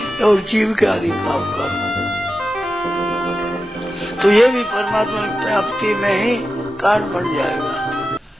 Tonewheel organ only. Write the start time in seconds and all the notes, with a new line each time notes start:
0.80 G2 B3 D4 F4 A4
1.06 G2 B3 D4 F4 A4
1.71 G2 B3 D4 F4 A4
1.96 G2 B3 D4 F4 A4
2.84 F3 C4 D#4 G4 A4
3.10 F3 C4 D#4 G4 A4
3.37 D#5
3.62 G5
3.75 F3 C4 D#4 G4 A4
3.87 G5
4.01 F3 C4 D#4 G4 A4
4.90 C3 D4 E4 G4 A#4
5.16 C3 D4 E4 G4 A#4
5.81 C3 D4 E4 G4 C5
6.07 C3 D4 E4 G4 A#4
6.94 C3 D4 E4 G4 A#4
7.20 C3 D4 E4 G4 A#4
7.85 C3 D4 E4 G4 A#4
8.11 C3 D4 E4 G4 A4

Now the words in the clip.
और जीव के आदि काम करो। तो ये भी परमात्मा की प्राप्ति में ही कारण बन जाएगा।